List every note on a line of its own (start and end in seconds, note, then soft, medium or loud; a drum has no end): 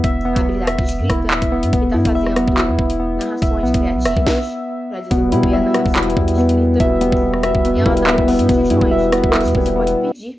0.00 0.35 E1 loud
0.00 0.24 B3 loud
0.00 0.46 E4 medium
0.00 0.66 E5 medium
0.00 kick loud
0.00 closed hi-hat medium
0.25 1.51 B3 loud
0.36 0.77 E1 loud
0.36 kick loud
0.36 closed hi-hat medium
0.67 1.29 E5 medium
0.67 cross-stick loud
0.67 closed hi-hat medium
0.79 1.01 E1 loud
0.79 kick loud
0.89 closed hi-hat medium
1.00 1.09 G2 loud
1.10 1.32 E1 loud
1.10 1.73 E4 medium
1.10 kick loud
1.10 cross-stick medium
1.10 closed hi-hat medium
1.31 1.41 D1 loud
1.31 1.73 E5 medium
1.31 clap loud
1.42 1.65 E1 loud
1.42 kick medium
1.42 closed hi-hat medium
1.52 1.72 B3 medium
1.63 1.73 G2 loud
1.63 closed hi-hat medium
1.73 1.96 E1 loud
1.73 2.35 B3 medium
1.73 kick loud
1.73 closed hi-hat medium
1.94 2.05 G2 loud
1.94 2.56 E4 medium
2.05 2.46 E1 loud
2.05 kick loud
2.05 closed hi-hat medium
2.15 3.41 E5 medium
2.27 cross-stick medium
2.36 2.98 B3 medium
2.36 cross-stick loud
2.36 closed hi-hat medium
2.48 2.70 E1 loud
2.48 kick loud
2.58 3.84 E4 medium
2.58 clap loud
2.58 closed hi-hat medium
2.69 2.78 E2 medium
2.79 3.19 E1 loud
2.79 kick loud
2.90 closed hi-hat medium
3.00 3.62 B3 medium
3.21 closed hi-hat medium
3.42 3.65 E1 loud
3.42 4.04 E5 medium
3.42 kick loud
3.42 closed hi-hat medium
3.63 3.74 B1 loud
3.63 4.90 B3 medium
3.74 3.97 E1 loud
3.74 kick loud
3.74 closed hi-hat medium
3.95 4.07 B1 loud
4.05 4.16 E1 loud
4.05 5.11 E5 medium
4.05 cross-stick loud
4.05 closed hi-hat medium
4.17 4.26 B1 loud
4.17 kick loud
4.27 kick loud
4.27 snare medium
5.11 5.34 E1 loud
5.11 5.52 B2 loud
5.11 10.12 G3 medium
5.11 5.73 B3 loud
5.11 10.12 B3 medium
5.11 10.12 E4 medium
5.11 10.12 B4 medium
5.11 kick loud
5.11 closed hi-hat medium
5.32 5.43 B2 loud
5.32 6.15 G3 medium
5.32 5.94 E4 medium
5.32 closed hi-hat medium
5.43 5.64 E1 loud
5.43 kick loud
5.53 5.73 B2 medium
5.53 6.79 E5 medium
5.74 5.94 B2 medium
5.74 6.37 B3 medium
5.74 cross-stick loud
5.74 closed hi-hat medium
5.86 6.15 E1 loud
5.86 kick loud
5.96 6.79 B2 medium
5.96 7.22 E4 medium
5.96 clap loud
5.96 closed hi-hat medium
6.03 closed hi-hat medium
6.10 closed hi-hat soft
6.17 6.78 E2 loud
6.17 6.99 G3 medium
6.17 kick loud
6.28 closed hi-hat medium
6.38 7.00 B3 loud
6.38 7.44 B3 loud
6.49 closed hi-hat medium
6.80 7.11 E1 loud
6.80 7.21 B2 medium
6.80 7.42 E5 medium
6.80 kick loud
6.80 closed hi-hat medium
7.01 7.84 G3 medium
7.01 8.27 B3 loud
7.01 closed hi-hat medium
7.12 7.53 E1 loud
7.12 kick loud
7.23 7.42 B2 medium
7.34 cross-stick medium
7.43 7.64 B2 medium
7.43 8.06 E5 medium
7.43 cross-stick loud
7.43 closed hi-hat medium
7.55 7.77 E1 loud
7.55 kick loud
7.65 8.47 B2 loud
7.65 closed hi-hat medium
7.76 7.85 G2 loud
7.86 8.08 E1 loud
7.86 8.49 G3 medium
7.86 8.49 E4 medium
7.86 kick loud
7.97 closed hi-hat medium
8.06 8.17 D1 loud
8.06 8.49 B3 medium
8.06 8.49 E5 medium
8.06 clap loud
8.18 8.41 E1 loud
8.18 kick medium
8.28 8.48 B3 medium
8.28 open hi-hat medium
8.39 8.49 G2 loud
8.39 closed hi-hat medium
8.49 8.72 E1 loud
8.49 8.90 B2 medium
8.49 9.11 B3 medium
8.49 kick loud
8.49 closed hi-hat medium
8.70 8.81 G2 loud
8.70 9.54 G3 medium
8.70 9.33 E4 medium
8.70 closed hi-hat medium
8.81 9.22 E1 loud
8.81 kick loud
8.91 9.11 B2 medium
8.91 10.12 E5 medium
9.12 9.32 B2 medium
9.12 9.75 B3 loud
9.12 cross-stick loud
9.12 closed hi-hat medium
9.24 9.46 E1 loud
9.24 kick loud
9.33 10.12 B2 medium
9.33 10.12 E4 medium
9.33 clap loud
9.33 closed hi-hat medium
9.41 closed hi-hat medium
9.45 9.54 E2 loud
9.45 closed hi-hat soft
9.55 9.95 E1 loud
9.55 10.12 G3 medium
9.55 kick loud
9.66 closed hi-hat medium
9.76 10.12 B3 medium
9.87 closed hi-hat medium